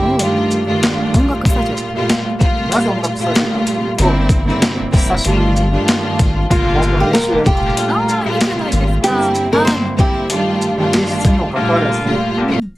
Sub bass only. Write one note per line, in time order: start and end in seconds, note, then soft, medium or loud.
3.99 4.51 G1 loud
4.80 4.85 E1 soft
4.94 5.19 E1 loud
5.25 5.77 G1 loud
6.20 6.46 G#1 medium
6.51 7.03 G1 loud
7.32 7.38 F1 soft
7.46 7.72 F1 loud
8.72 8.98 G#1 loud